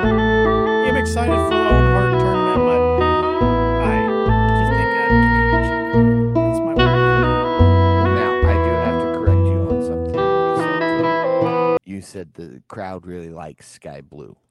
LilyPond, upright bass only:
\new Staff \with { instrumentName = "Upright bass" } { \clef bass \time 2/4 \key e \minor \tempo 4 = 72 a,,4 e,4 | b,,4 e,4 | a,,4 a,,4 | ais,,4 ais,,4 |
b,,4 fis,4 | e,4 fis,8 e,8 | r2 | }